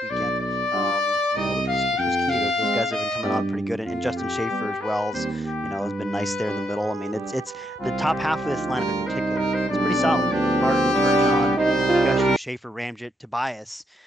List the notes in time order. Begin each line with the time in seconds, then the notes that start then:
Already playing: C5
0.10 B1 D5
0.41 D5
0.74 G3 D4 F4
1.36 C2 G3 C4 D#4 D#5
1.67 F5
1.98 F2 G5
2.29 F5
2.61 G#3 C4
2.91 D#5
3.23 G2 G3 B3 G4 D5
3.86 F2 F4
4.17 G4
4.50 G3 B3 G4
4.81 B4
5.13 D#2 G3 C4 G4 C5
5.46 G4
5.79 G2 B4
6.46 G3 D4 G4
6.80 G#4
7.13 G3 D4 G4
7.46 B4
7.80 C2 G3 C4 F4
8.12 G4
8.42 D2 F3 D#4 F4
8.76 G3 G4 A#4
9.06 C2 G3 D#4 C5
9.37 A#4
9.54 C5
9.68 B1 G3 D4 D5
10.00 F3 C4
10.31 D2 B3 D4 G4
10.61 C4
10.93 C2 G3 B3 D4
11.57 C2 G3 D#4 C5
11.89 F4
12.19 D4 G4 A#4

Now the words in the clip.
weekend. Um, you know, which was which was key. Those guys have been coming on pretty good, and, and Justin Shafer as well you know has been nice there in the middle. I mean, it's it's the top half of this lineup in particular is pretty solid with Martin, Turgeon, you know, Gushue, Shafer, Ramjet, Tobias.